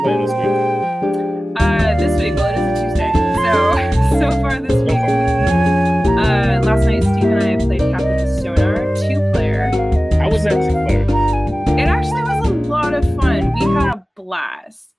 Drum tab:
HH |--------|xxxxxxxx|xxxxxxxx|xxxxxxxx|
SD |--------|-r--r---|r-r---r-|-r--r---|
BD |--------|o--oo--o|o--oo---|o--oo--o|

HH |xxxxxxxx|xxxxxxxx|xxxxxxxx|xxxxxxxx|
SD |r-r---r-|-r--r---|r-r---r-|-r--r---|
BD |o--oo---|o---o---|o--oo--o|o---o---|

HH |xxxxxxxx|
SD |r-r---r-|
BD |o--oo--o|